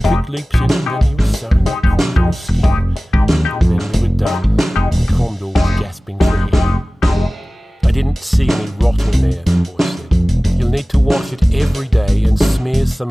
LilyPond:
<<
  \new Staff \with { instrumentName = "Clean electric guitar" } { \time 4/4 \key f \minor \tempo 4 = 92 <aes ees' g'>16 r8 <aes ees' g'>16 r16 <aes ees' g'>16 r4 <aes ees' g'>16 <aes ees' g'>16 r16 <aes ees' g'>16 r8 | <aes ees' g'>16 r8 <aes ees' g'>16 r16 <aes ees' g'>16 r4 <aes ees' g'>16 r8 <aes ees' g'>16 r8 | r8 <aes ees' g'>8 r8 <aes ees' g'>8 <aes ees' g'>8 r16 <aes ees' g'>8 r8. | r1 |
r1 | }
  \new Staff \with { instrumentName = "Fretless electric bass" } { \clef bass \time 4/4 \key f \minor f,,16 r8 bes,,16 r8. aes,,16 r16 f,,16 r16 f,,16 r16 f,16 r16 e,,16 | f,,8 r16 aes,,16 ees,16 r16 f,16 r16 f,,8 r16 aes,,16 r16 f,,16 ees,,16 e,,16 | r8 f,,8 r8 f,,8 f,,8 r16 f,,8 r8. | f,,8 r16 f,,16 r8 aes,,8 c,16 r16 f,16 r8. f,16 e,,16 |
f,,8 r16 aes,,16 r8 f,,8 r8 aes,,8 aes,,16 r16 e,,16 r16 | }
  \new DrumStaff \with { instrumentName = "Drums" } \drummode { \time 4/4 hh8 hh16 bd16 <hh sn>8 <hh bd>16 sn16 hh16 bd16 hh16 bd16 <hh sn>16 bd16 hho8 | <hh bd>8 hh16 bd16 <hh sn>8 <hh bd>16 sn16 hh8 <hh sn>8 <hh sn>8 hho8 | r8 <cymc bd sn>8 r8 <bd sn>8 <bd sn>8. <cymc bd sn>16 r4 | <hh bd>8 hh16 <hh bd>16 sn16 hh16 <hh bd>16 <hh sn>16 hh16 hh16 <hh sn>16 hh16 sn16 hh16 <hh bd>16 hh16 |
hh16 hh16 hh16 <hh bd>16 sn16 hh16 <hh bd>16 <hh sn>16 hh16 <hh bd>16 hh16 <hh bd>16 sn8 hh16 hh16 | }
>>